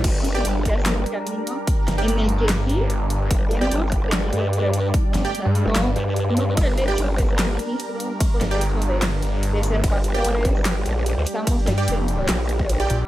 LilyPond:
<<
  \new Staff \with { instrumentName = "Supersaw synth" } { \time 4/4 \key g \minor \tempo 4 = 147 r8. <g' d'' g''>16 r2. | r8. <g' d'' g''>16 r2. | r8. <g' d'' g''>16 r2. | r8. <g' d'' g''>16 r2. |
r8. <g' d'' g''>16 r2. | r8. <g' d'' g''>16 r2. | r8. <g' d'' g''>16 r2. | r8. <g' d'' g''>16 r2 r16 <g' d'' g''>8 r16 | }
  \new Staff \with { instrumentName = "Supersaw synth" } { \time 4/4 \key g \minor << { bes'1~ | bes'1 | d''1~ | d''1 |
bes'1~ | bes'1 | g'1~ | g'1 | } \\ { <g d'>1~ | <g d'>1~ | <g d'>1~ | <g d'>1~ |
<g d'>1~ | <g d'>1~ | <g d'>1~ | <g d'>1 | } >> }
  \new Staff \with { instrumentName = "Detuned saw bass" } { \clef bass \time 4/4 \key g \minor r1 | r8 g,,2 g,,4. | r1 | r8 g,,16 r8 g,8 r16 g,,8 r4. |
r1 | r8 g,,2 g,,4. | r1 | r8 g,8 f,,4 r4. bes,,8 | }
  \new Staff \with { instrumentName = "Wobble bass" } { \clef bass \time 4/4 \key g \minor g,,4 g,,4. r4. | r1 | g,,4 g,,4. g,4. | r4. r16 g,,16 r8 g,4. |
g,,4 g,,4. r4. | r1 | g,,4 g,,4. bes,,8. d,16 r8 | r2 bes,,4. r8 | }
  \new DrumStaff \with { instrumentName = "Drums" } \drummode { \time 4/4 <cymc hh bd>8 hh16 hh16 hh8 <hh bd>8 <hc hh sn>8 hh8 hh8 hh8 | <hh bd>8 <hh sn>16 hh16 hh8 hh8 <hc hh sn>8 hh8 hh8 hh8 | <hh bd>8 hh16 hh16 hh8 <hh bd>8 <hc hh sn>8 hh8 hh8 hh8 | <hh bd>8 <hh sn>16 hh16 hh8 hh8 <hc hh sn>8 hh8 hh8 hh8 |
<hh bd cymr>8 hh16 hh16 <hh cymr>8 <hh bd>8 <hc hh cymr sn>8 hh8 <hh cymr>8 hh8 | <hh bd cymr>8 <hh sn>16 hh16 <hh cymr>8 hh8 <hc hh cymr sn>8 hh8 <hh cymr>8 hh8 | <hh bd cymr>8 hh16 hh16 <hh cymr>8 <hh bd>8 <hc hh cymr sn>8 hh8 <hh cymr>8 hh8 | <hh bd cymr>8 <hh sn>16 hh16 <hh cymr>8 hh8 <hc hh cymr sn>8 hh16 bd16 <hh cymr>16 hh16 hh8 | }
>>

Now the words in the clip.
¿no? Sino que ha sido un camino en el que sí hemos tenido pruebas, ¿no? O sea, no, no por el hecho de ser ministros, no por el hecho de, de ser pastores, estamos exentos de las pruebas, ¿no?